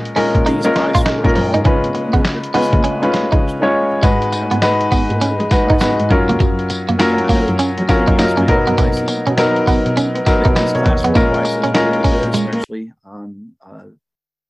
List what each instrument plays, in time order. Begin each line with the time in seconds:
Already playing: grand piano G#3 C#4 F4 A#4
0.06 closed hi-hat
0.16 cello A#2, grand piano G#3 C#4 F4 A#4, clean electric guitar C#4, open hi-hat
0.35 cello A#2, kick, closed hi-hat
0.46 cello A#3, clean electric guitar D#4, closed hi-hat
0.64 grand piano G#3 C#4 F4 A#4, cello A#3, closed hi-hat
0.76 muted clean electric guitar stroke, snare, closed hi-hat
0.94 cello A#2, clean electric guitar F4, kick, closed hi-hat
1.06 clean electric guitar D#4, snare, clap, closed hi-hat
1.24 cello A#2, grand piano G#3 C#4 F4 A#4, kick, closed hi-hat
1.35 cello F#2, muted clean electric guitar stroke, open hi-hat
1.54 cello G#2, clean electric guitar D#4, closed hi-hat
1.65 cello C#3, grand piano G#3 C#4 F4 B4, clean electric guitar C#4, kick, closed hi-hat
1.84 closed hi-hat
1.95 muted clean electric guitar stroke, closed hi-hat
2.13 cello C#3, clean electric guitar B3, kick, closed hi-hat
2.24 snare, clap, closed hi-hat
2.43 closed hi-hat
2.54 cello C#3, grand piano G#3 C#4 F4 B4, clean electric guitar B3, open hi-hat
2.73 cello C#3, kick, closed hi-hat
2.84 clean electric guitar C#4, cello C#4, closed hi-hat
3.02 grand piano G#3 C#4 F4 B4, cello C#4, closed hi-hat
3.14 muted clean electric guitar stroke, snare, closed hi-hat
3.32 cello C#3, clean electric guitar D#4, kick, closed hi-hat
3.62 grand piano G#3 C#4 F4 C#5
4.02 cello G#2, grand piano G#3 D#4 F#4 B4, clean electric guitar G#3, kick, closed hi-hat, tambourine
4.22 closed hi-hat
4.32 muted clean electric guitar stroke, closed hi-hat, tambourine
4.51 cello G#2, clean electric guitar B3, closed hi-hat
4.62 grand piano G#3 D#4 F#4 B4, snare, clap, closed hi-hat, tambourine
4.81 closed hi-hat
4.92 cello G#2, clean electric guitar B3, kick, open hi-hat, tambourine
5.10 cello G#2, closed hi-hat
5.21 cello G#3, clean electric guitar C#4, closed hi-hat, tambourine
5.40 cello G#3, closed hi-hat
5.51 grand piano G#3 D#4 F#4 B4, muted clean electric guitar stroke, kick, snare, closed hi-hat, tambourine
5.70 cello G#2, clean electric guitar D#4, kick, closed hi-hat
5.81 grand piano G#3 D#4 F#4 B4, clean electric guitar B3, snare, clap, closed hi-hat, tambourine
6.00 cello G#2, closed hi-hat
6.10 cello F#2, grand piano F#3 C#4 F4 A#4, muted clean electric guitar stroke, kick, closed hi-hat
6.29 cello C#2, clean electric guitar A#3, closed hi-hat
6.40 cello F#2, clean electric guitar F#3, kick, closed hi-hat, tambourine
6.59 closed hi-hat
6.70 muted clean electric guitar stroke, closed hi-hat, tambourine
6.89 cello F#2, clean electric guitar A#3, closed hi-hat
6.99 grand piano F#3 C#4 F4 A#4, snare, clap, closed hi-hat, tambourine
7.19 closed hi-hat
7.29 cello F#2, clean electric guitar A#3, kick, open hi-hat, tambourine
7.48 cello F#2, closed hi-hat
7.59 cello F#3, clean electric guitar C#4, closed hi-hat, tambourine
7.78 cello F#3, closed hi-hat
7.88 grand piano F#3 C#4 F4 A#4 F5, muted clean electric guitar stroke, kick, snare, closed hi-hat, tambourine
8.07 cello F#2, clean electric guitar D#4, kick, closed hi-hat
8.18 grand piano F#3 C#4 F4 A#4 D#5, snare, clap, closed hi-hat, tambourine
8.37 cello F#2, clean electric guitar C#4, closed hi-hat
8.48 cello B2, grand piano F#3 B3 D#4 A#4, muted clean electric guitar stroke, kick, closed hi-hat
8.67 cello F#2, clean electric guitar B3, closed hi-hat
8.78 cello B2, clean electric guitar B3, kick, closed hi-hat, tambourine
8.97 closed hi-hat
9.08 muted clean electric guitar stroke, closed hi-hat, tambourine
9.26 cello B2, clean electric guitar C#4, closed hi-hat
9.37 grand piano F#3 B3 D#4 A#4, snare, clap, closed hi-hat, tambourine
9.56 closed hi-hat
9.67 cello B2, clean electric guitar B3, kick, open hi-hat, tambourine
9.86 cello B2, closed hi-hat
9.97 cello B3, clean electric guitar C#4, closed hi-hat, tambourine
10.15 cello B3, closed hi-hat
10.26 grand piano F#3 B3 D#4 A#4, muted clean electric guitar stroke, kick, snare, closed hi-hat, tambourine
10.45 cello B2, clean electric guitar D#4, kick, closed hi-hat
10.56 clean electric guitar B3, grand piano B4 D#5, snare, clap, closed hi-hat, tambourine
10.75 cello B2, grand piano A#4 C#5, closed hi-hat
10.86 cello D#2, muted clean electric guitar stroke, kick, closed hi-hat
11.04 cello F2, clean electric guitar B3, grand piano G#4 B4, closed hi-hat
11.15 cello A#2, grand piano G#3 C#4 F4 A#4, clean electric guitar A#3, kick, closed hi-hat, tambourine
11.34 closed hi-hat
11.45 muted clean electric guitar stroke, closed hi-hat, tambourine
11.64 cello A#2, clean electric guitar C#4, closed hi-hat
11.74 grand piano G#3 C#4 F4 A#4, snare, clap, closed hi-hat, tambourine
11.93 closed hi-hat
12.04 cello A#2, clean electric guitar C#4, kick, open hi-hat, tambourine
12.23 cello A#2, closed hi-hat
12.34 clean electric guitar G#3, cello A#3, closed hi-hat, tambourine
12.53 cello A#3, closed hi-hat